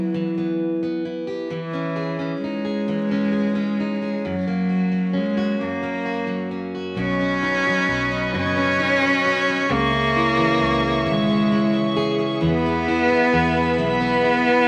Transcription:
Already playing: steel-string acoustic guitar E3 B3 E4, cello F#3
0.14 steel-string acoustic guitar E3
0.38 steel-string acoustic guitar B3
0.83 steel-string acoustic guitar B3
1.05 steel-string acoustic guitar E4
1.27 steel-string acoustic guitar G4
1.50 steel-string acoustic guitar E3, cello E3
1.73 steel-string acoustic guitar C#4
1.96 steel-string acoustic guitar G#4
2.19 steel-string acoustic guitar C#4
2.42 cello G#3, steel-string acoustic guitar D#4
2.65 steel-string acoustic guitar G#4
2.88 steel-string acoustic guitar E3
3.11 steel-string acoustic guitar C#4
3.32 steel-string acoustic guitar G#4
3.55 steel-string acoustic guitar C#4
3.80 steel-string acoustic guitar D#4
4.02 steel-string acoustic guitar G#4
4.24 steel-string acoustic guitar F#2, cello F#3
4.47 steel-string acoustic guitar A#3
4.70 steel-string acoustic guitar F#4
4.92 steel-string acoustic guitar F#3
5.13 cello G#3, steel-string acoustic guitar C#4
5.37 steel-string acoustic guitar F#4
5.61 steel-string acoustic guitar F#2, cello A#3
5.83 steel-string acoustic guitar A#3
6.05 steel-string acoustic guitar F#4
6.27 steel-string acoustic guitar F#3
6.51 steel-string acoustic guitar C#4
6.75 steel-string acoustic guitar F#4
6.96 fingered electric bass B1, steel-string acoustic guitar B2, cello C#4, string section B4 D#5 C#6
7.21 steel-string acoustic guitar C#4
7.43 steel-string acoustic guitar D#4
7.67 steel-string acoustic guitar F#3
7.89 fingered electric bass B1, steel-string acoustic guitar F#4
8.11 steel-string acoustic guitar C#4
8.34 fingered electric bass F#1, steel-string acoustic guitar B2, cello C#4
8.57 steel-string acoustic guitar C#4
8.80 steel-string acoustic guitar D#4
9.03 steel-string acoustic guitar F#3
9.26 steel-string acoustic guitar F#4
9.49 steel-string acoustic guitar C#4
9.69 fingered electric bass C#2, steel-string acoustic guitar C#3, cello A#3, string section G#4 E5
9.93 steel-string acoustic guitar C#4
10.16 steel-string acoustic guitar E4
10.37 steel-string acoustic guitar E3
10.60 fingered electric bass C#2, steel-string acoustic guitar G#4
10.83 steel-string acoustic guitar C#4
11.05 fingered electric bass G#1, steel-string acoustic guitar C#3
11.10 cello G#3
11.29 steel-string acoustic guitar C#4
11.52 steel-string acoustic guitar E4
11.74 steel-string acoustic guitar E3
11.97 steel-string acoustic guitar G#4
12.19 steel-string acoustic guitar C#4
12.41 fingered electric bass E2, steel-string acoustic guitar E3, string section E5 B5
12.47 cello B3
12.66 steel-string acoustic guitar B3
12.88 steel-string acoustic guitar E4
13.10 steel-string acoustic guitar B3
13.33 fingered electric bass E2, steel-string acoustic guitar G#4
13.56 steel-string acoustic guitar B3
13.78 fingered electric bass B1, steel-string acoustic guitar E3
13.84 cello B3
14.01 steel-string acoustic guitar B3
14.24 steel-string acoustic guitar E4
14.48 steel-string acoustic guitar B3

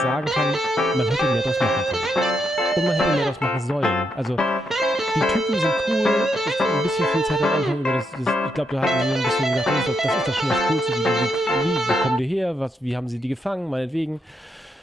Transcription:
Already playing: clean electric guitar E3 C4 C#4 G4
0.22 muted clean electric guitar stroke
0.27 lead electric guitar C5
0.36 clean electric guitar C4 C#4 G4
0.50 muted clean electric guitar stroke
0.55 lead electric guitar A4
0.64 muted clean electric guitar stroke
0.77 clean electric guitar E3 C4 C#4 G4
0.92 muted clean electric guitar stroke
1.11 lead electric guitar C5
1.19 clean electric guitar C4 C#4 G4
1.33 muted clean electric guitar stroke
1.47 muted clean electric guitar stroke
1.61 clean electric guitar E3 C4 C#4 G4
1.89 muted clean electric guitar stroke
1.94 lead electric guitar A4
2.03 muted clean electric guitar stroke
2.09 lead electric guitar C5
2.16 clean electric guitar F#3 C4 F4 A4
2.22 lead electric guitar D5
2.44 muted clean electric guitar stroke
2.58 clean electric guitar C4 F4 A4
2.72 muted clean electric guitar stroke
2.86 muted clean electric guitar stroke
3.00 clean electric guitar F#3 C4 F4 A4
3.15 muted clean electric guitar stroke
3.42 clean electric guitar C4 F4 A4
3.56 muted clean electric guitar stroke
3.70 muted clean electric guitar stroke
3.83 clean electric guitar F#3 C4 F4 A4
4.11 muted clean electric guitar stroke
4.25 muted clean electric guitar stroke
4.38 clean electric guitar G3 C#4 E4 C5
4.66 muted clean electric guitar stroke
4.71 lead electric guitar C5
4.80 clean electric guitar C#4 E4 C5
4.94 muted clean electric guitar stroke
4.99 lead electric guitar A4
5.08 muted clean electric guitar stroke
5.21 clean electric guitar G3 C#4 E4 C5
5.36 muted clean electric guitar stroke
5.54 lead electric guitar C5
5.63 clean electric guitar C#4 E4 C5
5.77 muted clean electric guitar stroke
5.91 muted clean electric guitar stroke
6.05 clean electric guitar G3 C#4 E4 C5
6.33 lead electric guitar A4, muted clean electric guitar stroke
6.47 muted clean electric guitar stroke
6.51 lead electric guitar C5
6.60 clean electric guitar G3 C#4 E4 C5
6.65 lead electric guitar A4
6.88 muted clean electric guitar stroke
7.02 clean electric guitar C#4 E4 C5
7.15 muted clean electric guitar stroke
7.30 muted clean electric guitar stroke
7.43 clean electric guitar G3 C#4 E4 C5
7.58 muted clean electric guitar stroke
7.85 clean electric guitar C#4 E4 C5
8.00 muted clean electric guitar stroke
8.14 muted clean electric guitar stroke
8.27 clean electric guitar G3 C#4 E4 C5
8.55 muted clean electric guitar stroke
8.69 muted clean electric guitar stroke
8.82 clean electric guitar F#3 C4 F4 A4
8.87 lead electric guitar E5
9.01 lead electric guitar D5
9.11 muted clean electric guitar stroke
9.15 lead electric guitar B4
9.24 clean electric guitar C4 F4 A4
9.30 lead electric guitar A4
9.39 muted clean electric guitar stroke
9.43 lead electric guitar E5
9.53 muted clean electric guitar stroke
9.58 lead electric guitar D5
9.66 clean electric guitar F#3 C4 F4 A4
9.70 lead electric guitar B4
9.81 muted clean electric guitar stroke
9.86 lead electric guitar A4
9.99 lead electric guitar E5
10.08 clean electric guitar C4 F4 A4
10.13 lead electric guitar D5
10.22 lead electric guitar B4, muted clean electric guitar stroke
10.37 lead electric guitar A4, muted clean electric guitar stroke
10.50 clean electric guitar F#3 C4 F4 A4, lead electric guitar A4
10.78 muted clean electric guitar stroke
10.92 muted clean electric guitar stroke
11.05 clean electric guitar F#3 C4 F4 A4
11.33 muted clean electric guitar stroke
11.47 clean electric guitar C4 F4 A4
11.61 muted clean electric guitar stroke
11.76 muted clean electric guitar stroke
11.89 clean electric guitar F#3 C4 F4 A4
12.04 muted clean electric guitar stroke

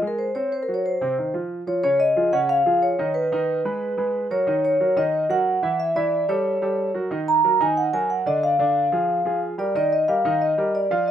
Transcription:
0.02 grand piano G#3 G#4
0.07 vibraphone A#4
0.19 vibraphone C5
0.35 grand piano C4 C5, vibraphone C#5
0.52 vibraphone C5
0.63 vibraphone A#4
0.68 grand piano F#3 F#4
0.74 vibraphone C#5
0.86 vibraphone C5
1.01 grand piano C3 C4
1.18 grand piano D#3 D#4
1.34 grand piano F3 F4
1.67 grand piano F3 F4, vibraphone C#5
1.83 grand piano C#3 C#4 C#5, vibraphone C#5
2.00 vibraphone D#5
2.16 grand piano F3 F4 G#4
2.32 grand piano C#3 C#4 C#5, vibraphone F#5
2.49 vibraphone F5
2.66 grand piano F3 F4 G#4
2.83 vibraphone C#5
2.99 grand piano D#3 D#4 D#5
3.14 vibraphone B4
3.32 grand piano D#3 D#4 D#5
3.65 grand piano G#3 G#4 B4
3.97 grand piano G#3 G#4 B4
4.31 grand piano F#3 F#4 A#4, vibraphone C#5
4.47 grand piano D#3 D#4 D#5
4.65 vibraphone C#5
4.80 grand piano F#3 F#4 A#4
4.96 grand piano D#3 D#4 D#5, vibraphone D#5
5.29 grand piano F#3 F#4 A#4, vibraphone F#5
5.62 grand piano E3 E4 E5
5.80 vibraphone E5
5.96 grand piano E3 E4 E5, vibraphone D5
6.28 grand piano G3 G4 A4, vibraphone C#5
6.62 grand piano G3 G4 A4
6.94 grand piano F#3 F#4 A#4
7.11 grand piano D#3 D#4 D#5
7.28 vibraphone A#5
7.44 grand piano F#3 F#4 A#4
7.60 grand piano D#3 D#4 D#5, vibraphone G#5
7.77 vibraphone F#5
7.93 grand piano F#3 F#4 A#4, vibraphone G#5
8.10 vibraphone F#5
8.26 grand piano D3 D4 D5, vibraphone D#5
8.43 vibraphone F5
8.59 grand piano D3 D4 D5
8.92 grand piano F3 F4 G#4
9.25 grand piano F3 F4 G#4
9.58 grand piano G3 G4 A#4, vibraphone D5
9.75 grand piano D#3 D#4 D#5, vibraphone D5
9.93 vibraphone D#5
10.08 grand piano G3 G4 A#4, vibraphone F5
10.25 grand piano D#3 D#4 D#5
10.42 vibraphone D#5
10.58 grand piano G3 G4 A#4
10.75 vibraphone D5
10.91 grand piano F3 F4 F5

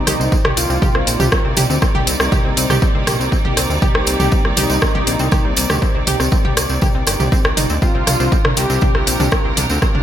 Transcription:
Already playing: string section C3 G3 A#3 D#4 D5, analog synth lead D#4
0.07 analog synth bass C2, synth pluck G4 G5, cross-stick, mid tom, open hi-hat, tambourine
0.20 analog synth bass C2, synth pluck C4 C5, tambourine
0.32 synth pluck C4 C5, kick, tambourine
0.45 analog synth bass C2, synth pluck G4 G5, cross-stick, mid tom
0.57 analog synth bass C2, synth pluck C4 C5, analog synth lead F4, open hi-hat, tambourine
0.70 analog synth bass C2, synth pluck C4 C5, tambourine
0.82 synth pluck G4 G5, kick, mid tom, tambourine
0.95 analog synth bass C2, synth pluck C4 C5, cross-stick
1.07 analog synth bass A#1, synth pluck C4 C5, open hi-hat, tambourine
1.20 analog synth bass C2, synth pluck G4 G5, mid tom, tambourine
1.32 synth pluck C4 C5, kick, cross-stick, tambourine
1.45 analog synth bass C2, synth pluck C4 C5
1.57 analog synth bass C2, synth pluck G4 G5, mid tom, open hi-hat, tambourine
1.70 analog synth bass D2, synth pluck C4 C5, tambourine
1.82 synth pluck C4 C5, kick, cross-stick, tambourine
1.95 analog synth bass C2, synth pluck G4 G5, mid tom
2.07 analog synth bass C2, synth pluck C4 C5, open hi-hat, tambourine
2.20 analog synth bass C2, synth pluck C4 C5, cross-stick, tambourine
2.32 synth pluck G4 G5, kick, mid tom, tambourine
2.45 analog synth bass C2, synth pluck C4 C5
2.57 analog synth bass C2, synth pluck C4 C5, open hi-hat, tambourine
2.70 analog synth bass C2, synth pluck G4 G5, cross-stick, mid tom, tambourine
2.82 synth pluck C4 C5, kick, tambourine
2.95 analog synth bass C2, synth pluck C4 C5
3.07 analog synth bass A#1, synth pluck G4 G5, cross-stick, mid tom, open hi-hat, tambourine
3.20 analog synth bass C2, synth pluck C4 C5, tambourine
3.32 synth pluck C4 C5, kick, tambourine
3.45 analog synth bass C2, synth pluck G4 G5, mid tom
3.57 analog synth bass C2, synth pluck C4 C5, cross-stick, open hi-hat, tambourine
3.70 analog synth bass D2, synth pluck C4 C5, tambourine
3.82 analog synth lead G4, synth pluck G4 G5, kick, mid tom, tambourine
3.95 analog synth bass C2, synth pluck C4 C5, cross-stick
4.07 analog synth bass C2, synth pluck C4 C5, open hi-hat, tambourine
4.20 analog synth bass C2, synth pluck G4 G5, mid tom, tambourine
4.32 synth pluck C4 C5, kick, tambourine
4.45 analog synth bass C2, synth pluck C4 C5, cross-stick
4.57 analog synth bass C2, analog synth lead D#4, synth pluck G4 G5, mid tom, open hi-hat, tambourine
4.70 analog synth bass C2, synth pluck C4 C5, tambourine
4.82 synth pluck C4 C5, kick, cross-stick, tambourine
4.95 analog synth bass C2, synth pluck G4 G5, mid tom
5.07 analog synth bass A#1, synth pluck C4 C5, open hi-hat, tambourine
5.19 analog synth bass C2, synth pluck C4 C5, tambourine
5.31 synth pluck G4 G5, kick, cross-stick, mid tom, tambourine
5.45 analog synth bass C2, synth pluck C4 C5
5.56 analog synth bass C2, synth pluck C4 C5, open hi-hat, tambourine
5.70 analog synth bass D2, synth pluck G4 G5, cross-stick, mid tom, tambourine
5.82 synth pluck C4 C5, kick, tambourine
5.95 analog synth bass C2, synth pluck C4 C5
6.07 analog synth bass C2, synth pluck G4 G5, mid tom, open hi-hat, tambourine
6.20 analog synth bass C2, synth pluck C4 C5, cross-stick, tambourine
6.32 synth pluck C4 C5, kick, tambourine
6.45 analog synth bass C2, synth pluck G4 G5, mid tom
6.57 analog synth bass C2, synth pluck C4 C5, cross-stick, open hi-hat, tambourine
6.69 analog synth bass C2, synth pluck C4 C5, tambourine
6.81 synth pluck G4 G5, kick, mid tom, tambourine
6.95 analog synth bass C2, synth pluck C4 C5
7.07 analog synth bass G1, synth pluck G4 G5, cross-stick, open hi-hat, tambourine
7.20 analog synth bass C2, synth pluck G4 G5, mid tom, tambourine
7.32 synth pluck C4 C5, kick, tambourine
7.45 analog synth bass C2, synth pluck G4 G5, cross-stick
7.57 analog synth bass G1, synth pluck D#4 D#5, mid tom, open hi-hat, tambourine
7.70 analog synth bass D2, synth pluck C4 C5, tambourine
7.82 string section C3 C4 D4 F4 A#4, synth pluck C4 C5, analog synth lead F4, kick, tambourine
7.95 analog synth bass C2, synth pluck C4 C5
8.07 analog synth bass C2, synth pluck D4 D5, cross-stick, mid tom, open hi-hat, tambourine
8.20 analog synth bass C2, synth pluck C4 C5, tambourine
8.32 synth pluck C4 C5, kick, tambourine
8.45 analog synth bass C2, synth pluck D4 D5, cross-stick, mid tom
8.57 analog synth bass C2, synth pluck C4 C5, analog synth lead G4, open hi-hat, tambourine
8.70 analog synth bass C2, synth pluck C4 C5, tambourine
8.81 synth pluck D4 D5, kick, mid tom, tambourine
8.95 analog synth bass C2, synth pluck C4 C5, cross-stick
9.07 analog synth bass A#1, synth pluck C4 C5, open hi-hat, tambourine
9.20 analog synth bass C2, synth pluck D4 D5, mid tom, tambourine
9.31 synth pluck C4 C5, kick, cross-stick, tambourine
9.45 analog synth bass C2, synth pluck C4 C5
9.57 analog synth bass C2, synth pluck D4 D5, mid tom, open hi-hat, tambourine
9.69 analog synth bass D2, synth pluck C4 C5, tambourine
9.82 synth pluck C4 C5, kick, cross-stick, tambourine
9.95 analog synth bass C2, synth pluck D4 D5, mid tom

